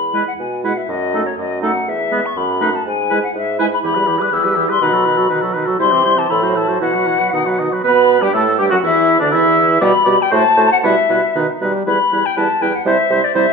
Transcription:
Already playing: bassoon E2, flute B5
0.13 french horn G#3, clarinet E4, oboe B4
0.28 flute F#5
0.39 bassoon B2, flute G#5
0.64 french horn G#3, clarinet E4, oboe B4, flute F#5
0.77 flute E5
0.89 bassoon F#2, flute D#5
1.13 french horn A3, clarinet D#4, oboe A4
1.26 flute C#5
1.38 bassoon F#2, flute D#5
1.62 french horn A3, clarinet D#4, oboe A4, flute F#5
1.88 bassoon E2, flute E5
2.11 french horn G#3, clarinet B3, oboe B4
2.26 flute C#6
2.37 bassoon F#2, flute B5
2.61 french horn A3, clarinet D#4, oboe B4
2.75 flute A5
2.86 bassoon G#2, flute G#5
3.10 french horn G#3, clarinet E4, oboe B4
3.24 flute F#5
3.35 bassoon G#2, flute E5
3.59 french horn G#3, clarinet E4, oboe B4, flute G#5
3.74 flute B5
3.83 bassoon E2, french horn E3, clarinet E4, oboe G4, flute B5
3.95 french horn G3, clarinet G4, oboe B4
4.07 french horn E3, clarinet E4, oboe G4
4.19 french horn G3, clarinet G4, oboe B4, flute F#6
4.32 bassoon E2, french horn E3, clarinet E4, oboe G4, flute E6
4.44 french horn G3, clarinet G4, oboe B4
4.56 french horn E3, clarinet E4, oboe G4
4.69 french horn G3, clarinet G4, oboe B4, flute C6
4.81 bassoon B2, french horn D#3, clarinet D#4, oboe B4, flute B5
4.93 french horn F#3, clarinet F#4, oboe A4
5.05 french horn D#3, clarinet D#4, oboe B4
5.17 french horn F#3, clarinet F#4, oboe A4
5.30 bassoon B2, french horn D#3, clarinet D#4, oboe B4
5.42 french horn F#3, clarinet F#4, oboe A4
5.54 french horn D#3, clarinet D#4, oboe B4
5.66 french horn F#3, clarinet F#4, oboe A4
5.79 bassoon C3, french horn G3, clarinet E4, oboe C5, flute C6
5.91 french horn E3, clarinet C4, oboe G4
6.03 french horn G3, clarinet E4, oboe C5
6.16 french horn E3, clarinet C4, oboe G4, flute A5
6.29 bassoon A2, french horn E3, clarinet E4, oboe A4, flute B5
6.42 french horn F#3, clarinet F#4, oboe C5
6.54 french horn E3, clarinet E4, oboe A4, flute A5
6.68 french horn F#3, clarinet F#4, oboe C5
6.80 bassoon B2, french horn E3, clarinet E4, oboe F#4, flute F#5
6.94 french horn F#3, clarinet F#4, oboe B4
7.06 french horn E3, clarinet E4, oboe F#4
7.19 french horn F#3, clarinet F#4, oboe B4
7.33 bassoon B2, french horn D#3, clarinet D#4, oboe D#5
7.46 french horn F#3, clarinet F#4, oboe B4
7.58 french horn D#3, clarinet D#4, oboe D#5
7.71 french horn F#3, clarinet F#4, oboe B4
7.84 bassoon B2, french horn B3, clarinet B4, oboe B4, flute B5
8.21 bassoon G2, french horn G3, clarinet G4, oboe G4, flute G5
8.33 bassoon A2, french horn A3, clarinet A4, oboe A4, flute A5
8.59 bassoon G2, french horn G3, clarinet G4, oboe G4, flute G5
8.70 bassoon F#2, french horn F#3, oboe F#4, clarinet F#4, flute F#5
8.83 bassoon E2, french horn E3, clarinet E4, oboe E4, flute E5
9.19 bassoon D2, french horn D3, oboe D4, clarinet D4, flute D5
9.31 bassoon E2, french horn E3, oboe E4, clarinet E4, flute E5
9.81 bassoon B2, french horn G3, clarinet G4, oboe D5, flute B5
10.05 bassoon B2, french horn G3, clarinet G4, oboe D5
10.22 flute G5
10.31 bassoon A2, french horn A3, clarinet F#4, oboe C5, flute A5
10.57 bassoon A2, french horn A3, clarinet F#4, oboe C5
10.72 flute F#5
10.83 bassoon B2, french horn G3, clarinet E4, oboe B4, flute E5
11.10 bassoon B2, french horn G3, clarinet E4, oboe B4
11.35 bassoon B2, french horn D#3, clarinet D#4, oboe B4
11.61 bassoon B2, french horn G3, clarinet D#4, oboe B4
11.87 bassoon E2, french horn G3, clarinet E4, oboe B4, flute B5
12.12 bassoon E2, french horn G3, clarinet E4, oboe B4
12.26 flute G5
12.37 bassoon E2, french horn G3, clarinet E4, oboe B4, flute A5
12.61 bassoon E2, french horn G3, clarinet E4, oboe B4, flute G5
12.75 flute F#5
12.85 bassoon C3, french horn G3, clarinet E4, oboe C5, flute E5
13.10 bassoon C3, french horn G3, clarinet E4, oboe C5
13.24 flute D5
13.35 bassoon C3, french horn G3, clarinet E4, oboe C5, flute E5

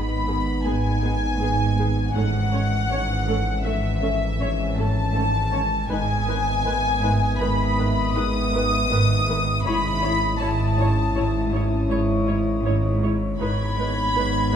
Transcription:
Already playing: double bass section G#1, sub bass G#1, cello section G#2, french horn section B3 D#4, violin section B5
0.27 cello section G#2, viola section B3 G#4
0.63 double bass section G#1, cello section G#2 G#3, viola section B3 G#4, violin section G#5
1.02 cello section G#2, viola section B3 G#4
1.39 double bass section G#1, cello section G#2, viola section B3 G#4
1.78 cello section G#3, viola section B3 G#4
2.12 sub bass G#1, double bass section G#1, cello section G#2, french horn section E3 C#4, viola section C#4 A4, violin section F#5
2.52 cello section G#3, viola section C#4 C#5
2.90 double bass section G#1, cello section G#2 G#3, viola section C#4 C#5
3.27 cello section G#2, viola section C#4 A4
3.64 double bass section G#1, cello section G#2, viola section C#4 A4, violin section E5
4.02 cello section G#2, viola section C#4 A4
4.40 double bass section G#1, cello section G#2 G#3, viola section C#4 C#5
4.77 cello section G#2, viola section C#4 A4, violin section A5
5.15 double bass section G#1, cello section G#2, viola section C#4 A4
5.52 cello section G#3, viola section C#4 C#5
5.87 double bass section G#1, sub bass G#1, timpani G#2, cello section G#2, french horn section D#3 B3, viola section D#4 B4, violin section E5 G#5 D#6
6.28 viola section D#3 B4, cello section G#3
6.65 double bass section G#1, cello section G#2 G#3, viola section D#3 B4
7.03 cello section G#2, viola section D#3 B4
7.39 double bass section G#1, cello section G#2, viola section D#3 B4, violin section B5
7.78 cello section G#2, viola section D#3 B4
8.15 double bass section G#1, cello section G#2 G#3, viola section D#3 B4, violin section D#6
8.54 cello section G#2, viola section D#3 B4
8.90 double bass section G#1, cello section G#2, viola section D#3 B4
9.28 viola section D#3 B4, cello section G#3
9.64 double bass section G#1, sub bass G#1, timpani G#2, cello section G#2, french horn section C#4 E4, viola section E4 C#5, violin section B5
10.02 cello section G#3, viola section E4 C#5
10.38 double bass section G#1, cello section G#2 G#3, viola section E4 C#5, violin section A5
10.77 cello section G#2, viola section E4 C#5
11.14 double bass section G#1, cello section G#2, viola section E4 C#5
11.52 cello section G#2, viola section E4 C#5
11.89 double bass section G#1, cello section G#2 G#3, viola section E4 C#5, vibraphone C#5 C#6
12.27 cello section G#2, viola section E4 C#5
12.63 double bass section G#1, cello section G#2, viola section E4 C#5
13.02 cello section G#3, viola section E4 C#5
13.39 double bass section G#1, sub bass G#1, cello section G#2, french horn section B3 D#4, viola section D#4 B4, violin section B5 G#6
13.78 cello section G#3, viola section D#4 B4
14.15 double bass section G#1, cello section G#2 G#3, viola section D#4 B4, violin section B6
14.52 cello section G#2

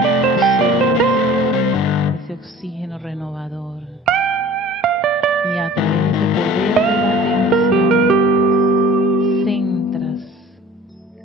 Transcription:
0.01 overdriven electric guitar C3 A3, electric slide guitar D5
0.24 electric slide guitar C5
0.37 overdriven electric guitar C3 G3
0.42 electric slide guitar G5
0.58 overdriven electric guitar C3 A#3, electric slide guitar D5
0.81 electric slide guitar C5
0.95 overdriven electric guitar C3 A#3
1.00 electric slide guitar C5
1.16 overdriven electric guitar C3 A3
1.53 overdriven electric guitar C3 G3
1.74 overdriven electric guitar G2 D3
4.08 electric slide guitar G5
4.84 electric slide guitar F5
5.04 electric slide guitar D5
5.23 electric slide guitar D5
5.77 overdriven electric guitar G#2 D#3
6.13 overdriven electric guitar G#2 D#3
6.34 overdriven electric guitar G3 B3 F4
6.38 overdriven electric guitar A4
6.76 electric slide guitar F5
7.52 electric slide guitar A#4
7.72 electric slide guitar G4
7.91 electric slide guitar A#4
8.10 electric slide guitar G4

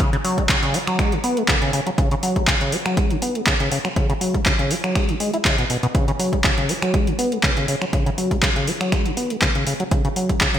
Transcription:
0.00 acid bass C#3, kick, closed hi-hat
0.13 acid bass C#3, closed hi-hat
0.25 acid bass F#3, open hi-hat
0.38 acid bass G#3, kick, closed hi-hat
0.49 acid bass C#3, kick, clap, closed hi-hat
0.63 acid bass C#3, closed hi-hat
0.74 acid bass G#3, open hi-hat
0.87 acid bass F#3, finger snap, closed hi-hat
0.99 acid bass G#3, finger snap, kick, closed hi-hat
1.12 acid bass C#3, closed hi-hat
1.24 acid bass B3, open hi-hat
1.37 acid bass G#3, closed hi-hat
1.48 acid bass C#3, kick, clap, closed hi-hat
1.62 acid bass C#3, closed hi-hat
1.73 acid bass C#3, open hi-hat
1.87 acid bass F#3, closed hi-hat
1.98 acid bass C#3, kick, closed hi-hat
2.11 acid bass C#3, closed hi-hat
2.23 acid bass F#3, open hi-hat
2.36 acid bass G#3, kick, closed hi-hat
2.47 acid bass C#3, kick, clap, closed hi-hat
2.61 acid bass C#3, closed hi-hat
2.72 acid bass G#3, open hi-hat
2.86 acid bass F#3, finger snap, closed hi-hat
2.97 acid bass G#3, kick, closed hi-hat
3.10 acid bass C#3, closed hi-hat
3.22 acid bass B3, open hi-hat
3.35 acid bass G#3, closed hi-hat
3.47 acid bass C#3, kick, clap, closed hi-hat
3.60 acid bass C#3, closed hi-hat
3.72 acid bass C#3, open hi-hat
3.85 acid bass F#3, finger snap, closed hi-hat
3.96 acid bass C#3, kick, closed hi-hat
4.10 acid bass C#3, closed hi-hat
4.21 acid bass F#3, open hi-hat
4.34 acid bass G#3, kick, closed hi-hat
4.46 acid bass C#3, kick, clap, closed hi-hat
4.59 acid bass C#3, closed hi-hat
4.71 acid bass G#3, open hi-hat
4.84 acid bass F#3, finger snap, closed hi-hat
4.95 acid bass G#3, finger snap, kick, closed hi-hat
5.09 acid bass C#3, closed hi-hat
5.20 acid bass G#3, open hi-hat
5.34 acid bass E4, closed hi-hat
5.45 acid bass C#3, kick, clap, closed hi-hat
5.58 acid bass B2, closed hi-hat
5.70 acid bass B2, open hi-hat
5.83 acid bass B2, closed hi-hat
5.95 acid bass C#3, kick, closed hi-hat
6.08 acid bass C#3, closed hi-hat
6.19 acid bass F#3, open hi-hat
6.33 acid bass G#3, kick, closed hi-hat
6.44 acid bass C#3, kick, clap, closed hi-hat
6.58 acid bass C#3, closed hi-hat
6.69 acid bass G#3, open hi-hat
6.82 acid bass F#3, finger snap, closed hi-hat
6.94 acid bass G#3, kick, closed hi-hat
7.07 acid bass C#3, closed hi-hat
7.19 acid bass B3, open hi-hat
7.32 acid bass G#3, closed hi-hat
7.43 acid bass C#3, kick, clap, closed hi-hat
7.57 acid bass C#3, closed hi-hat
7.68 acid bass C#3, open hi-hat
7.82 acid bass F#3, finger snap, closed hi-hat
7.93 acid bass C#3, kick, closed hi-hat
8.06 acid bass C#3, closed hi-hat
8.18 acid bass F#3, open hi-hat
8.31 acid bass G#3, kick, closed hi-hat
8.43 acid bass C#3, kick, clap, closed hi-hat
8.56 acid bass C#3, closed hi-hat
8.68 acid bass G#3, open hi-hat
8.81 acid bass F#3, finger snap, closed hi-hat
8.92 acid bass G#3, finger snap, kick, closed hi-hat
9.06 acid bass C#3, closed hi-hat
9.17 acid bass B3, open hi-hat
9.30 acid bass G#3, closed hi-hat
9.42 acid bass C#3, kick, clap, closed hi-hat
9.55 acid bass C#3, closed hi-hat
9.67 acid bass C#3, open hi-hat
9.80 acid bass F#3, closed hi-hat
9.91 acid bass C#3, kick, closed hi-hat
10.05 acid bass C#3, closed hi-hat
10.16 acid bass F#3, open hi-hat
10.29 acid bass G#3, kick, closed hi-hat
10.41 acid bass C#3, kick, clap, closed hi-hat
10.54 acid bass C#3, closed hi-hat

